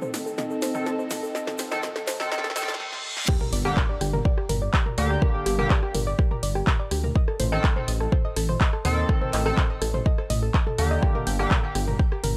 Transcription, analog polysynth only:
0.75 D#3 C4 A4
1.71 D#3 C4 A4
2.20 D#3 C4 A4
2.32 D#3 C4 A4
2.56 D#3 C4 A4
3.65 D3 A#3 G4
4.98 D3 A#3 G4
5.59 D3 A#3 G4
7.52 D#3 C4 A4
8.85 D#3 C4 A4
9.46 D#3 C4 A4
10.78 D3 A#3 G4
11.39 D3 A#3 G4

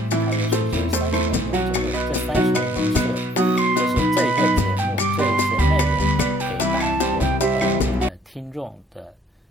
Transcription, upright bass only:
Already playing: A2
0.73 E2
1.33 B1
2.35 B2
2.76 A2
2.96 B2
3.97 B2
4.57 G2
5.58 D2
5.99 D2
6.19 C2
7.20 C2
7.80 B1

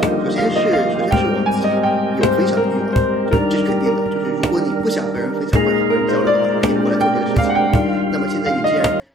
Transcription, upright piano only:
Already playing: D#3 G3 D4 D#5
0.03 D3 D#3 G3
0.38 F5
0.56 D#5
0.73 F5
1.11 G#2 G3 C4 G5
1.46 G#5
1.64 D#5
1.83 G5
2.21 G#2 G3 C4 C5
2.57 A#4
2.93 C5
3.31 D#3 G3 D4 A#4
3.68 G4
3.86 A#4
5.53 A#2 G#3 D#4 G#4
5.90 A#4
6.08 C5
6.27 D5
6.63 A#2 G#3 D4
7.01 G5
7.38 F5
7.49 F#5
7.55 G5
7.73 D#3 G3 D4
8.46 F5
8.64 D#5

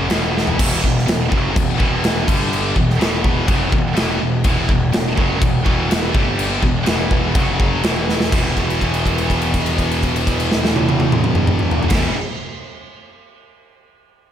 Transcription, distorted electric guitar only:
0.09 E2 B2 E3
0.58 E2 B2 E3
0.83 E2 B2
1.06 E2 B2
1.29 F#2 C#3 F#3
1.53 E2 B2
1.78 E2 B2 E3
2.26 G2 D3 G3
2.76 E2 B2
2.99 E2 B2 E3
3.46 F#2 C#3 F#3
3.71 E2 B2
3.95 E2 B2 E3
4.20 E2 B2
4.44 E2 B2 E3
4.68 E2 B2
4.92 E2 B2
5.15 F#2 C#3 F#3
5.40 E2 B2
5.64 E2 B2 E3
6.12 G2 D3 G3
6.62 E2 B2
6.86 E2 B2 E3
7.34 F#2 C#3 F#3
7.82 E2 B2 E3
8.31 E2 B2
8.35 E3
11.88 E2 B2
11.93 E3

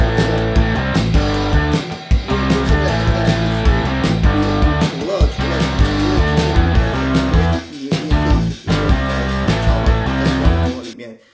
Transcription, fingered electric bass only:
Already playing: A1
0.55 A1
0.77 C2
0.96 A1
1.15 G1
1.53 D2
1.91 muted fingered electric bass stroke
2.31 C2
2.69 D2
2.89 A1
3.65 A1
3.84 C2
4.04 A1
4.23 G1
4.63 D2
5.01 muted fingered electric bass stroke
5.38 C2
5.79 G1
6.17 D2
6.56 E2
6.75 A1
6.93 C2
7.34 E2
7.54 muted fingered electric bass stroke
8.11 D2
8.31 A1
8.67 G1
8.89 C2
9.47 A1
9.86 A1
10.06 C2
10.46 E2
10.65 muted fingered electric bass stroke

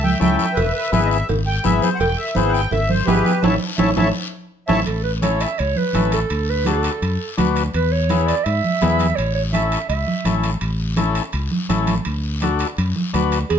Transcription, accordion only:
0.02 E5 G5
0.19 E5 G5
0.38 E5 G5
0.53 B4 E5
0.73 B4 E5
0.92 B4 E5
1.05 D#5
1.10 E5
1.47 G5
1.64 E5
1.82 C5
1.95 F#5
2.00 G5
2.17 E5
2.36 C5
2.49 F#5 G5
2.72 E5
2.90 C5
3.06 G4 B4
3.42 C#5 E5 A5
3.77 C#5 E5 A5
3.98 C#5 E5 A5
4.68 C#5 E5 A5

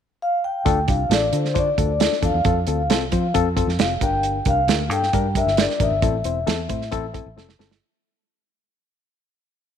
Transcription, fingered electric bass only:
0.66 D2
0.88 C2
1.09 A1
1.33 D3
1.78 D2
2.22 E2
2.34 E2
2.45 F2
2.68 D2
2.90 C2
3.12 F3
3.35 F2
3.67 F2
3.78 F1
4.01 G1
4.46 C2
4.67 D2
4.90 G2
5.13 G2
5.46 G1
5.80 A1
5.91 G1
6.02 A1
6.25 E1
6.47 E2
6.69 A2
6.92 A1
7.26 A1
7.37 F1
7.59 G1

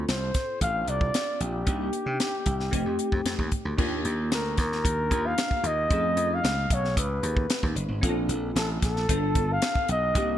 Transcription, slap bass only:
0.08 C2
0.61 A1
0.88 C2
1.40 A#1
1.67 C2
2.06 C3
2.46 C2
2.73 F1
2.85 F2
3.12 F2
3.25 F2
3.39 D#2
3.65 D2
3.78 D#2
4.05 D#2
4.31 D2
4.58 D#2
4.84 D#2
5.11 D#2
5.63 D#2
5.90 F2
6.17 F2
6.43 C#2
6.70 B1
6.97 C#2
7.23 D#2
7.63 D#2
7.75 F#1
7.88 G#1
8.03 A#1
8.29 A#1
8.55 A1
8.83 A#1
9.09 G1
9.35 G1
9.89 B1
10.15 C2

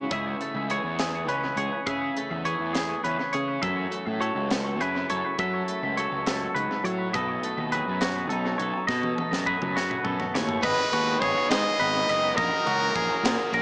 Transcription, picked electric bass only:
0.11 C#2
0.54 C#2
0.84 E2
1.28 C#2
1.56 C#2
1.86 C#3
2.31 E2
2.59 E2
3.05 E2
3.34 C#3
3.62 F#2
4.07 A2
4.35 C#2
4.81 F#2
5.11 F#2
5.39 F#3
5.83 C#2
6.12 C#2
6.55 C#2
6.84 F#3
7.14 B1
7.58 D#2
7.88 F#2
8.31 B1
8.59 B1
8.89 B2
9.31 F#2
9.62 F#2
10.05 F#2
10.35 D#2
10.64 G#1
10.93 D#2
11.21 G#1
11.50 G#2
11.80 G#1
12.09 F#1
12.38 A#1
12.67 C#2
12.96 A#1
13.23 A#2
13.53 A#1

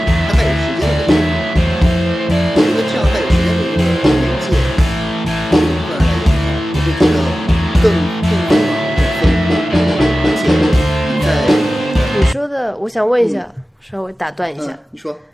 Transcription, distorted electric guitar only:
0.06 A2 F#3
0.33 A2 E3
0.81 A2 E3
1.08 A2 F#3
1.56 A2 F#3
1.83 A2 E3
2.30 A2 E3
2.56 A2 F#3
3.05 A2 F#3
3.32 A2 E3
3.78 A2 E3
4.04 A2 F#3
4.52 A2 F#3
4.79 A2 E3
5.26 A2 E3
5.52 A2 F#3
6.00 A2 F#3
6.27 A2 E3
6.75 A2 E3
7.01 A2 F#3
7.48 A2 F#3
7.74 A2 E3
8.23 A2 E3
8.48 A2 F#3
8.96 A2 F#3
9.21 A2 E3
9.69 A2 E3
9.96 A2 F#3
10.44 A2 F#3
10.71 D3 A3
11.19 D3 A3
11.46 D3 B3
11.96 D3 B3
12.21 D3 A3

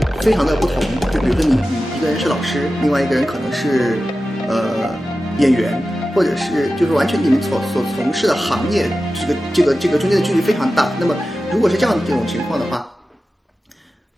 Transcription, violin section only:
1.62 F5
1.72 F4
1.82 F4
1.92 F5
2.02 F4
2.12 F4
2.22 C5
2.32 F4
2.42 F4
2.52 F5
2.62 F4
2.72 F4
2.82 F5
2.93 F4
3.02 F4
3.13 F4
3.22 D#5
3.32 G4
3.42 G4
3.52 D#5
3.62 G4
3.73 G4
3.82 C5
3.92 G4
4.02 G4
4.12 D#5
4.22 G4
4.32 G4
4.42 D#5
4.52 G4
4.62 G4
4.72 G4
4.82 F5
4.92 F4
5.02 F4
5.12 F5
5.22 F4
5.32 F4
5.42 C5
5.52 F4
5.62 F4
5.72 F5
5.82 F4
5.92 F4
6.02 F5
6.12 F4
6.22 F4
6.32 F4
6.42 G5
6.52 G4
6.62 G4
6.72 G5
6.82 G4
6.92 G4
7.02 F5
7.12 G4
7.22 G4
7.32 D#5
7.42 G4
7.52 G4
7.62 C5
7.72 G4
7.82 G4
7.92 G4
8.02 F5
8.13 F4
8.22 F4
8.32 F5
8.42 F4
8.52 F4
8.62 C5
8.73 F4
8.82 F4
8.93 F5
9.02 F4
9.13 F4
9.22 F5
9.33 F4
9.42 F4
9.53 F4
9.62 D#5
9.73 G4
9.82 G4
9.92 D#5
10.02 G4
10.12 G4
10.22 C5
10.33 G4
10.42 G4
10.53 D#5
10.62 G4
10.73 G4
10.82 D#5
10.92 G4
11.02 G4
11.12 G4
11.22 G#5
11.32 C5
11.42 C5
11.52 G#5
11.62 C5
11.72 C5
11.82 F5
11.92 C5
12.02 C5
12.12 G#5
12.22 C5
12.32 C5
12.42 G#5
12.52 C5
12.62 C5

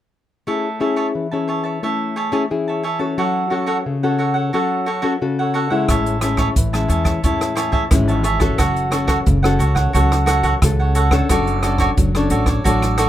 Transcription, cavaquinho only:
0.47 C#5 E5 A5
0.80 G#4 C#5 E5 A5
0.96 G#4 C#5 E5 A5
1.31 C#5 E5 A5
1.48 G#4 C#5 E5 A5
1.64 C#5 E5 A5
1.83 C#5 E5 A5
2.16 G#4 C#5 E5 A5
2.32 G#4 C#5 E5 A5
2.68 C#5 E5 A5
2.83 G#4 C#5 E5 A5
2.99 C#5 E5 A5
3.18 F#4 A4 C#5 F#5
3.50 F#4 A4 C#5 F#5
3.66 F#4 A4 C#5 F#5
4.03 A4 C#5 F#5
4.18 F#4 A4 C#5 F#5
4.34 A4 C#5 F#5
4.53 F#4 A4 C#5 F#5
4.86 F#4 A4 C#5 F#5
5.02 F#4 A4 C#5 F#5
5.39 A4 C#5 F#5
5.54 F#4 A4 C#5 F#5
5.70 A4 C#5 F#5
5.89 C#5 E5 A5
6.21 G#4 C#5 E5 A5
6.38 G#4 C#5 E5 A5
6.73 C#5 E5 A5
6.88 G#4 C#5 E5 A5
7.04 C#5 E5 A5
7.24 C#5 E5 A5
7.55 G#4 C#5 E5 A5
7.72 G#4 C#5 E5 A5
8.08 C#5 E5 A5
8.23 G#4 C#5 E5 A5
8.39 C#5 E5 A5
8.58 F#4 A4 C#5 F#5
8.91 F#4 A4 C#5 F#5
9.07 F#4 A4 C#5 F#5
9.43 A4 C#5 F#5
9.59 F#4 A4 C#5 F#5
9.75 A4 C#5 F#5
9.93 F#4 A4 C#5 F#5
10.26 F#4 A4 C#5 F#5
10.43 F#4 A4 C#5 F#5
10.79 A4 C#5 F#5
10.95 F#4 A4 C#5 F#5
11.11 A4 C#5 F#5
11.30 F#4 A4 C#5 D5
11.63 F#4 A4 C#5 D5
11.80 F#4 A4 C#5 D5
12.15 A4 C#5 D5
12.31 F#4 A4 C#5 D5
12.46 A4 C#5 D5
12.64 F#4 A4 C#5 D5
12.97 F#4 A4 C#5 D5

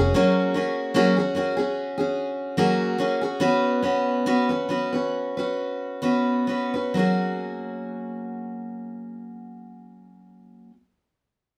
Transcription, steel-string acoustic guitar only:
Already playing: F#4 G#4
0.00 C#4
0.14 F#3 A#3 C#4 F#4 G#4
0.54 A#3 C#4 F#4 G#4
0.94 F#3 A#3 C#4 F#4 G#4
1.17 C#4 F#4 G#4
1.35 A#3 C#4 F#4 G#4
1.57 C#4 F#4 G#4
1.98 C#4 F#4 G#4
2.57 F#3 A#3 C#4 F#4 G#4
2.98 A#3 C#4 F#4 G#4
3.21 C#4 F#4 G#4
3.40 B3 C#4 F#4 B4
3.82 B3 C#4 F#4 B4
4.26 B3 C#4 F#4 B4
4.49 C#4 F#4 B4
4.69 B3 C#4 F#4 B4
4.92 C#4 F#4 B4
5.37 C#4 F#4 B4
6.02 B3 C#4 F#4 B4
6.47 B3 C#4 F#4 B4
6.74 C#4 F#4 B4
6.94 F#3 A#3 C#4 F#4
6.99 G#4

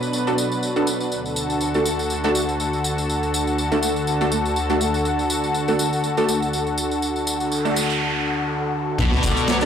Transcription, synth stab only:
0.27 B3 D4 F#4 A4
0.76 B3 D4 F#4 A4
1.75 A3 D4 F#4 A4
2.24 A3 D4 F#4 A4
3.72 A3 D4 F#4 A4
4.21 A3 D4 F#4 A4
4.70 A3 D4 F#4 A4
5.68 A3 D4 F#4 A4
6.17 A3 D4 F#4 A4
7.65 A3 D4 F#4 A4
9.62 B3 D4 F#4 A4

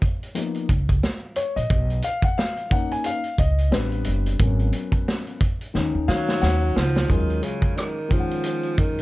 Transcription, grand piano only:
0.35 F3 A#3 B3 D#4
1.36 C#5
1.56 D#5
2.04 F5
2.24 F#5
2.38 F5
2.70 A#3 C#4 D#4 F#5
2.92 G#5
3.06 F5
3.39 D#5
3.71 G3 B3 C4 D4 B4
4.39 F#3 B3 C#4 A#4
5.74 D#3 C#4 D#4
6.08 F5
6.42 F#5
7.08 F#3 G#3 C#4 F4
8.09 D#3 G#3 C#4 F4
8.19 F#5

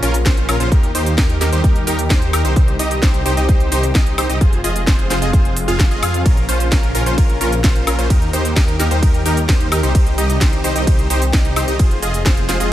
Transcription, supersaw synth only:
0.03 C#4 F4 A#4
0.26 C#4 F4 C5
0.49 C#4 F4 A#4
0.60 C#4 F4 C5
0.72 D#4 G4 A#4
0.95 D#4 G4 C5
1.18 D#4 G4 A#4
1.41 D#4 G4 A#4
1.52 D#4 G4 C5
1.64 D#4 G4 A#4
1.87 D#4 G4 A#4
2.10 D#4 G4 C5
2.33 D#4 G4 A#4
2.45 D#4 G4 C5
2.56 G4
2.79 D#4 G4 D#5
3.02 D#4 G4 C5
3.26 D#4 G4 C5
3.37 D#4 G4 D#5
3.49 D#4 G4 C5
3.72 D#4 G4 C5
3.95 D#4 G4 D#5
4.18 D#4 G4 C5
4.29 D#4 G4 D#5
4.41 F4 G#4 C5
4.64 F4 G#4 D#5
4.87 F4 G#4 C5
5.10 F4 G#4 C5
5.22 F4 G#4 D#5
5.33 F4 G#4 C5
5.68 F4 G#4 F5
5.91 F4 G#4 D#5
6.02 F4 G#4 F5
6.26 C#4 F4 A#4
6.49 C#4 F4 C5
6.72 C#4 F4 A#4
6.95 C#4 F4 A#4
7.06 C#4 F4 C5
7.18 A#4
7.41 C#4 F4 A#4
7.64 C#4 F4 C5
7.87 C#4 F4 A#4
7.99 C#4 F4 C5
8.10 D#4 G4 A#4
8.33 D#4 G4 C5
8.56 D#4 G4 A#4
8.79 D#4 G4 A#4
8.91 D#4 G4 C5
9.03 D#4 G4 A#4
9.26 D#4 G4 A#4
9.49 D#4 G4 C5
9.72 D#4 G4 A#4
9.83 D#4 G4 C5
9.95 D#4 G4 C5
10.18 D#4 G4 D#5
10.41 G4 C5
10.64 D#4 G4 C5
10.76 D#4 G4 D#5
10.87 D#4 G4 C5
11.10 D#4 G4 C5
11.33 D#4 G4 D#5
11.56 D#4 G4 C5
11.68 D#4 G4 D#5
11.79 F4 G#4 C5
12.02 F4 G#4 D#5
12.25 F4 G#4 C5
12.49 F4 G#4 C5
12.60 F4 G#4 D#5

